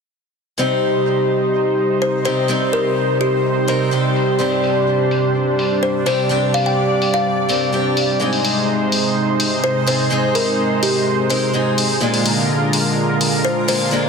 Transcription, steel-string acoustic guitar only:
0.58 C3 G3 C4 D#4 G4
2.25 C3 G3 C4 D#4 G4
2.48 C3 G3 C4 D#4 G4
3.68 C3 G3 C4 D#4 A#4
3.91 C3 G3 C4 D#4 G4
4.39 G2 G3 C4 D4 G4
6.06 G2 G3 C4 D4 G4
6.29 G2 G3 C4 D4 G4
7.49 G2 G3 C4 D4 A#4
7.72 G2 G3 C4 D4 G4
8.20 G#2 G#3 C4 D#4 G#4
9.87 G#2 G#3 C4 D#4 G#4
10.10 G#2 G#3 C4 D#4 G#4
11.30 G#2 G#3 C4 D#4 A#4
11.53 G#2 G#3 C4 D#4 G#4
12.00 A#2 G#3 A#3 D4 F4
13.68 A#2 G#3 A#3 D4 F4
13.91 A#2 G#3 A#3 D4 F4

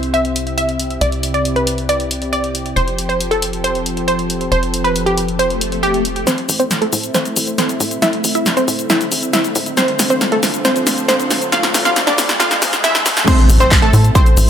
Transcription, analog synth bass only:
Already playing: C2
1.01 C2
2.76 F1
4.52 F1
6.49 A1
6.93 A2
7.36 A1
7.80 A2
8.24 A1
8.68 A2
9.11 A1
9.55 A2
9.99 D2
10.43 D1
10.87 D2
11.31 D1
11.74 D2
12.18 D1
12.62 D2
13.06 D2
13.50 A1
13.93 A2
14.37 A1

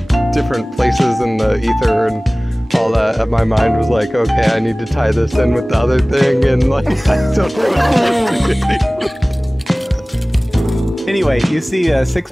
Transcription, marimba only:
0.14 F5
0.81 G5
1.00 G5
1.68 A5
1.88 F5
2.75 A#4
3.60 F5
4.29 G5
5.35 D#5
6.22 B4
7.08 D#5
7.76 F5
7.96 F5
8.64 G5
8.83 D#5
9.69 C5

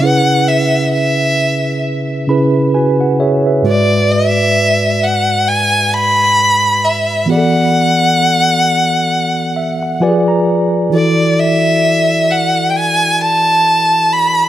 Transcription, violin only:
0.03 F#5
0.49 E5
0.94 E5
3.67 D5
4.12 E5
5.03 F#5
5.48 G#5
5.94 B5
6.85 E5
7.30 F#5
10.94 D5
11.39 E5
12.31 F#5
12.70 G5
12.76 G#5
13.22 A5
14.13 B5

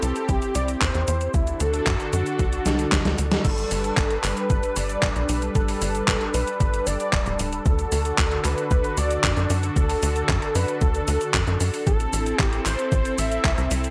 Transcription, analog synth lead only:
0.03 A4
0.29 G4
0.55 D5
0.82 C5
1.08 C5
1.34 E4
1.61 A4
2.13 F#4
3.45 A4
4.24 B4
4.50 B4
4.76 D5
5.55 A4
6.34 B4
6.60 B4
6.86 D5
7.66 A4
8.45 B4
8.72 B4
8.98 D5
9.77 A4
10.55 B4
10.82 A4
11.87 A4
12.42 G4
12.65 C5
12.92 C5
13.18 E5

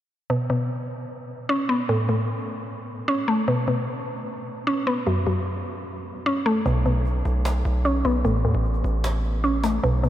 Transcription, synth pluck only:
0.30 B2
0.50 B2
1.49 C#4
1.69 B3
1.89 A2
2.09 A2
3.08 C#4
3.28 A3
3.48 B2
3.68 B2
4.67 C#4
4.87 B3
5.07 F#2
5.27 F#2
6.26 C#4
6.46 A3
6.66 B2
6.86 B2
7.85 C#4
8.05 B3
8.25 A2
8.45 A2
9.44 C#4
9.64 A3
9.83 B2
10.03 B2

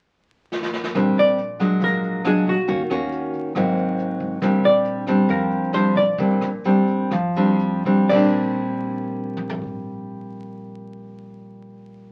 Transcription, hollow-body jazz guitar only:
1.19 D5
1.84 A#4
2.27 G#4
2.49 F#4
4.65 D5
5.30 A#4
5.74 C5
5.97 D5
8.09 D5

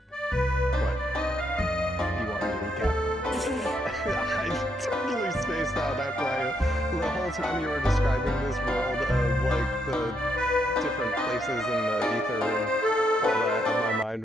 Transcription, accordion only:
0.12 D5
0.31 B4
0.73 C5
0.96 D5
1.16 D#5
1.38 F5
1.56 D#5
1.98 D5
2.13 D5
2.25 D5
2.38 C5
2.60 C5
2.80 A4
3.23 B4
3.42 C5
3.63 D5
3.71 D5 E5
3.85 E5
4.05 D5
4.48 C5
4.89 B4
5.13 F5
5.32 D5
5.74 D#5
5.97 F5
6.16 G5
6.39 F5
6.59 C5
7.01 D5
7.24 E5
7.42 F#5
7.65 D5
7.86 B4
8.27 C5
8.50 D5
8.68 F5
8.91 D5
9.10 C5
10.16 D5
10.36 B4
10.77 C5
10.99 D5
11.13 D#5 F5
11.40 F5
11.59 D#5
12.01 D5
12.22 D5
12.42 C5
12.65 C5
12.82 A4
13.25 B4
13.47 C5
13.65 D5
13.87 E5

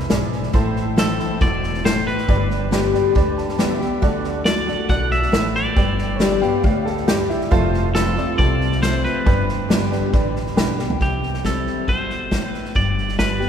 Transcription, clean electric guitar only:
0.99 A4
1.42 D5
1.85 C5
2.07 B4
4.46 D5
4.90 F#5
5.12 E5
5.56 D5
7.95 A4
8.38 D5
8.83 C5
9.05 B4
11.02 G4
11.46 A4
11.89 C5
12.50 B4
12.76 D5
13.19 B4

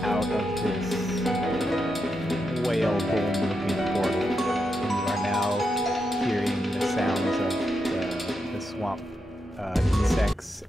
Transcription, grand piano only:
Already playing: B3 G#4 A#4 F#5
0.04 B3 G#4 A#4 F#5
0.30 B3 G#4 A#4 G#5
1.25 B3 G#4 A#4 F#5
1.42 C#4 E4 B4 D#5
1.67 C#4 E4 B4
1.72 D#5
2.81 G3 E4 F#4 D5
3.07 G3 E4 F#4 E5
3.76 G3 E4 F#4 F#5
4.02 G3 E4 F#4 F#5
4.20 B3 G#4 A#4 F#5
4.44 B3 G#4 A#4
4.49 F#5
5.58 B3 G#4 A#4 F#5
5.84 B3 G#4 A#4 G#5
6.80 B3 G#4 A#4 F#5
6.97 C#4 E4 B4 D#5
7.22 C#4 E4 B4
7.27 D#5
9.74 G#3 B3 F#4 A#4
9.99 G#3 B3 F#4
10.04 A#4

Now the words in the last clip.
out of this whalebone looking portal. And you are now hearing the sounds of the, the swamp uh, insects